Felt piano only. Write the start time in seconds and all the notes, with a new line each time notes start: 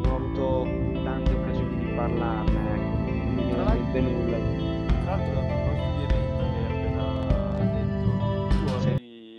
0.35 C5
0.65 D5
0.96 C5
1.26 C5
1.56 B4
1.87 A4
2.17 B4
2.47 C5
2.78 E5
3.38 D5
3.99 C5
4.29 A4
5.20 C5
5.50 D5
5.80 C5
6.10 C5
6.40 B4
6.70 A4
7.00 C5
7.29 D5
7.60 E5
8.20 D5
8.80 C5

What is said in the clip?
non ho avuto tante occasioni di parlarne, ecco, quindi non mi viene in mente nulla. Tra l'altro, a proposito di eventi che hai appena detto, tu avevi